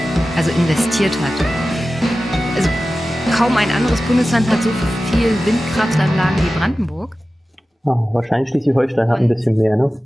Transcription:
Already playing: B1 B2 F#3 B3 E5
0.15 E1 E2 B2 E3, kick, open hi-hat
0.47 open hi-hat
0.77 D2 D3 A3 D4, snare, open hi-hat
1.09 open hi-hat
1.39 E1 E2 B2 E3 E5, kick, open hi-hat
1.56 snare
1.70 E1 E2 B2, open hi-hat
2.01 B1 B2 F#3 B3, snare, open hi-hat
2.33 F#5, kick, open hi-hat
2.64 E1 E2 B2 E3 E5, kick, open hi-hat
2.96 open hi-hat
3.26 D2 D3 A3 D4, snare, open hi-hat
3.57 open hi-hat
3.88 E1 E2 B2 E3, kick, open hi-hat
4.19 E1 E2 B2, open hi-hat
4.50 B1 B2 F#3 B3, snare, open hi-hat
4.82 kick, open hi-hat
5.12 E1 E2 B2 E3, kick, open hi-hat
5.45 open hi-hat
5.74 A1 A2 E3 A3, snare
5.92 high tom
6.07 mid tom
6.23 floor tom
6.37 E1 E2 B2 E3 G#3 B3 E4 G#4, kick, crash

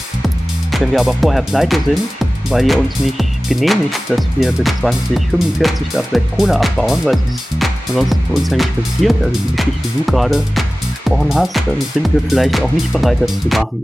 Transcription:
0.00 muted fingered electric bass stroke, open hi-hat
0.14 B1, closed hi-hat
0.25 kick, closed hi-hat
0.38 closed hi-hat
0.49 open hi-hat
0.63 closed hi-hat
0.74 B1, kick, clap, closed hi-hat
0.87 closed hi-hat
0.98 B1, open hi-hat
1.12 closed hi-hat
1.23 D#2, kick, closed hi-hat
1.37 closed hi-hat
1.47 G2, open hi-hat
1.61 D#2, closed hi-hat
1.72 kick, clap, closed hi-hat
1.86 D#2, closed hi-hat
1.97 open hi-hat
2.10 closed hi-hat
2.21 G#1, kick, closed hi-hat
2.35 closed hi-hat
2.46 open hi-hat
2.60 closed hi-hat
2.70 F#1, kick, clap, closed hi-hat
2.85 closed hi-hat
2.95 B1, open hi-hat
3.09 closed hi-hat
3.20 B1, kick, closed hi-hat
3.34 closed hi-hat
3.44 open hi-hat
3.58 closed hi-hat
3.69 clap, closed hi-hat
3.83 closed hi-hat
3.93 clap, open hi-hat
4.07 closed hi-hat
4.18 E2, kick, closed hi-hat
4.32 closed hi-hat
4.43 open hi-hat
4.56 closed hi-hat
4.67 B1, kick, clap, closed hi-hat
4.81 closed hi-hat
4.92 B1, open hi-hat
5.06 closed hi-hat
5.16 D#2, kick, closed hi-hat
5.30 closed hi-hat
5.41 G2, open hi-hat
5.55 D#2, closed hi-hat
5.66 kick, clap, closed hi-hat
5.79 D#2, closed hi-hat
5.90 open hi-hat
6.04 closed hi-hat
6.15 G#1, kick, closed hi-hat
6.29 closed hi-hat
6.39 open hi-hat
6.53 closed hi-hat
6.64 F#1, kick, clap, closed hi-hat
6.78 closed hi-hat
6.88 B1, open hi-hat
7.02 closed hi-hat
7.13 kick, closed hi-hat
7.27 B2, closed hi-hat
7.38 open hi-hat
7.51 D#2, closed hi-hat
7.62 kick, clap, closed hi-hat
7.76 closed hi-hat
7.87 muted fingered electric bass stroke, open hi-hat
8.01 B1, closed hi-hat
8.12 kick, closed hi-hat
8.25 closed hi-hat
8.36 open hi-hat
8.50 closed hi-hat
8.61 B1, kick, clap, closed hi-hat
8.74 closed hi-hat
8.85 B1, open hi-hat
8.99 closed hi-hat
9.10 D#2, kick, closed hi-hat
9.24 closed hi-hat
9.34 G2, open hi-hat
9.48 D#2, closed hi-hat
9.59 kick, clap, closed hi-hat
9.72 D#2, closed hi-hat
9.84 open hi-hat
9.98 closed hi-hat
10.08 G#1, kick, closed hi-hat
10.22 closed hi-hat
10.33 open hi-hat
10.47 closed hi-hat
10.57 F#1, kick, clap, closed hi-hat
10.71 closed hi-hat
10.82 B1, open hi-hat
10.96 closed hi-hat
11.07 B1, kick, closed hi-hat
11.20 closed hi-hat
11.31 open hi-hat
11.45 closed hi-hat
11.56 kick, clap, closed hi-hat
11.70 closed hi-hat
11.81 open hi-hat
11.95 closed hi-hat
12.05 E2, kick, closed hi-hat
12.19 closed hi-hat
12.30 open hi-hat
12.44 closed hi-hat
12.54 B1, kick, clap, closed hi-hat
12.68 closed hi-hat
12.79 B1, open hi-hat
12.93 closed hi-hat
13.03 D#2, kick, closed hi-hat
13.17 closed hi-hat
13.28 G2, open hi-hat
13.42 D#2, closed hi-hat
13.53 kick, clap, closed hi-hat

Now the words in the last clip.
wenn wir aber vorher pleite sind, weil ihr uns nicht genehmigt, dass wir bis 2045 da vielleicht Kohle abbauen, weil es ansonsten für uns ja nicht rentiert, also die Geschichte, die du gerade gesprochen hast, dann sind wir vielleicht auch nicht bereit, das zu machen.